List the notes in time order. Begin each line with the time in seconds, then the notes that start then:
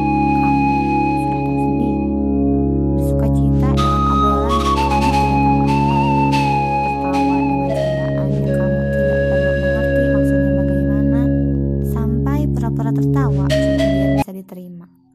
Already playing: C#2 C#3 D#4 G#5
3.78 D#6
4.49 C#6
4.59 D#6
4.64 C#6
4.76 A5
4.90 G#5
5.01 A5
5.12 G#5
5.67 A5
6.32 G#5
7.13 G#5
7.69 E5
7.75 D#5
8.46 C#5
12.51 C#2 C#3
13.50 C#4 D#5
13.78 E5
14.17 G#5